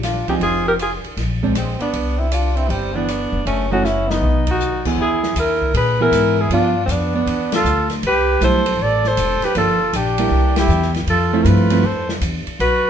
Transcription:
Already playing: A#1
0.02 D4 F4, cross-stick, snare, hi-hat pedal, ride
0.28 F3 C4 D#4 G4 G#4, muted upright bass stroke, kick, ride
0.40 F1 F4 G#4, ride
0.67 G4 A#4
0.79 F4 G#4, hi-hat pedal, ride
1.04 muted upright bass stroke, ride
1.17 A#1, snare, ride
1.43 G#3 C4 D4, kick
1.55 G#3 C4, cross-stick, hi-hat pedal, ride
1.80 B3 D4, muted upright bass stroke, ride
1.93 C2, ride
2.18 C4 E4
2.31 D4 F4, hi-hat pedal, ride
2.56 C4 E4, ride
2.69 G1 G3 C4, ride
2.94 E3 B3 D4
3.08 cross-stick, hi-hat pedal, ride
3.32 F1
3.45 F#1 A3 C#4, ride
3.69 E3 A3 C#4 D#4 F#4
3.83 C#4 E4, snare, hi-hat pedal
4.08 B3 D#4, snare
4.21 B1, mid tom
4.47 D#4 F#4, kick, ride
4.60 hi-hat pedal
4.85 E3 B3 G#4, kick, crash
4.98 E2 E4 G#4
5.23 snare
5.36 D#2 E4 A#4, hi-hat pedal, ride
5.62 kick
5.74 A#2 G#4 B4, ride
6.00 E3 B3 E4 G#4 A#4
6.12 G#2, hi-hat pedal, ride
6.40 E4 G#4
6.50 G2 F3 B3 D4 F4, ride
6.85 F2 A3 C4, hi-hat pedal, ride
6.91 B3 D4
7.15 B3 D4
7.26 E2, ride
7.52 F4 A4, snare, ride
7.64 D2, hi-hat pedal
7.90 snare, ride
8.03 C2 G4 B4, ride
8.41 B1 G3 A3 E4 A4 C5, hi-hat pedal, ride
8.66 ride
8.79 A1 A4 D5
9.04 A4 C5, snare
9.17 E1, hi-hat pedal, ride
9.42 G4 B4, muted upright bass stroke, snare, ride
9.55 G1 F3 A#3 D4 F4 A4, ride
9.93 A#1 D4 G4, hi-hat pedal, ride
10.18 G3 A#3 E4, ride
10.31 C2
10.56 E4 G4, snare, ride
10.68 E2, hi-hat pedal
10.82 snare
10.94 snare, ride
11.07 F2 F4 A4, ride
11.33 F3 A3 C4 E4
11.42 G2 F4 A#4, hi-hat pedal, ride
11.48 F4 B4
11.70 F3 A3 C4 E4, ride
11.84 F2 A4 C5
12.09 snare
12.21 E2, hi-hat pedal, ride
12.47 muted upright bass stroke, ride
12.59 B1 F#4 B4, ride

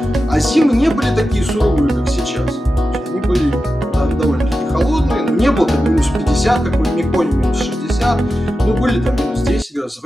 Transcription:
Already playing: B2 D#3 F#3 G#3 A#3 B3 D#4 F#4
0.03 F#1, closed hi-hat
0.14 C#4, kick, snare, open hi-hat, tambourine
0.32 G#1, kick, closed hi-hat
0.43 A#3 B3 D#4 F#4, closed hi-hat
0.61 B3, closed hi-hat
0.73 muted clean electric guitar stroke, kick, closed hi-hat, tambourine
0.90 G#3, closed hi-hat
1.02 G#1 A#3 B3 D#4 F#4, snare, closed hi-hat, tambourine
1.20 B3, closed hi-hat
1.31 F#1, muted clean electric guitar stroke, kick, open hi-hat, tambourine
1.49 G#3, snare, closed hi-hat
1.60 C#2 C#3 E3 B3 D#4 E4 F#4 D#5, kick, closed hi-hat, tambourine
1.78 muted clean electric guitar stroke, closed hi-hat
1.90 C#2 B3, closed hi-hat, tambourine
2.07 C#4, kick, closed hi-hat
2.18 B3 D#4 E4 F#4, muted fingered electric bass stroke, snare, closed hi-hat, tambourine
2.36 B1, closed hi-hat
2.48 C#4, open hi-hat, tambourine
2.65 C#2, kick, closed hi-hat
2.77 B3 D#4 E4 F#4, kick, closed hi-hat
2.95 B3, closed hi-hat
3.06 muted clean electric guitar stroke, closed hi-hat, tambourine
3.24 G#3, kick, closed hi-hat
3.35 C#2, snare, closed hi-hat, tambourine
3.53 B3 G#4 B4, closed hi-hat
3.64 B1 B4 D#5, muted clean electric guitar stroke, closed hi-hat, tambourine
3.82 G#3 A#4 C#5, closed hi-hat
3.93 D#2 D#3 F#3 A#3 C#4 D#4 F#4, kick, closed hi-hat, tambourine
4.11 muted clean electric guitar stroke, closed hi-hat
4.23 D#2 A#3, closed hi-hat, tambourine
4.40 C#4, kick, closed hi-hat
4.51 A#3 C#4 D#4 F#4, muted fingered electric bass stroke, snare, closed hi-hat, tambourine
4.69 C#2, closed hi-hat
4.81 C#4, kick, open hi-hat, tambourine
4.98 D#2, kick, closed hi-hat
5.09 A#3 C#4 D#4 G#4, closed hi-hat
5.28 A#3, closed hi-hat
5.39 D#5, muted clean electric guitar stroke, kick, closed hi-hat, tambourine
5.57 G#3 E5, closed hi-hat
5.68 D#2 A#3 C#4 D#4 G#4 F#5, snare, closed hi-hat, tambourine
5.86 A#3 G#5, closed hi-hat
5.97 C#2 A#5, muted clean electric guitar stroke, kick, closed hi-hat, tambourine
6.15 G#3, closed hi-hat
6.26 E1 E3 G#3 B3 D#4 F#4, kick, closed hi-hat, tambourine
6.44 muted clean electric guitar stroke, closed hi-hat
6.56 E1 B3, closed hi-hat, tambourine
6.73 C#4, kick, closed hi-hat
6.84 G#3 B3 D#4 G#4, muted fingered electric bass stroke, snare, closed hi-hat, tambourine
7.03 E1, closed hi-hat
7.14 C#4, open hi-hat, tambourine
7.31 F#1, kick, closed hi-hat
7.43 G#3 B3 D#4 F#4, kick, closed hi-hat
7.61 B3, closed hi-hat
7.72 muted clean electric guitar stroke, closed hi-hat, tambourine
7.90 G#3, kick, closed hi-hat
8.01 F#1 G#3 B3 D#4 G#4, snare, closed hi-hat, tambourine
8.19 B3, closed hi-hat
8.30 E1, muted clean electric guitar stroke, closed hi-hat, tambourine
8.48 G#3, closed hi-hat
8.59 B1 B2 D#3 F#3 A#3 C#4 D#4 F#4, kick, closed hi-hat, tambourine
8.77 muted clean electric guitar stroke, closed hi-hat
8.89 B1 B3, closed hi-hat, tambourine
9.06 C#4, kick, closed hi-hat
9.17 A#3 C#4 D#4 F#4, muted fingered electric bass stroke, snare, closed hi-hat, tambourine
9.35 A#1, closed hi-hat
9.47 C#4, kick, snare, open hi-hat, tambourine

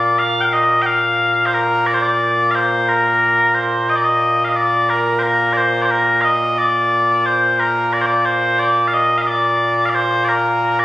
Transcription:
Already playing: A#2 A#3 D5
0.19 F5
0.41 G5
0.45 F5
0.53 D#5
0.82 G5
0.86 F5
1.46 C5
1.54 A#4
1.86 D5
1.94 C5
2.02 D5
2.51 C5 F5
2.89 A#4
3.55 C5
3.89 D#5
3.96 D5
4.04 D#5
4.45 F5
4.49 D#5
4.56 D5
4.90 A#4
5.19 A#4 C5
5.53 D5
5.57 C5
5.82 C5 D5
5.91 A#4
6.21 D#5 F5
6.58 D5
7.26 C5
7.60 A#4
7.93 D5
8.01 C5
8.06 D5
8.25 C5
8.59 D5
8.88 F5
8.94 D#5
9.18 D#5 F5
9.27 D5
9.86 D5 F5
9.95 C5
10.24 A#4 D5
10.79 D5

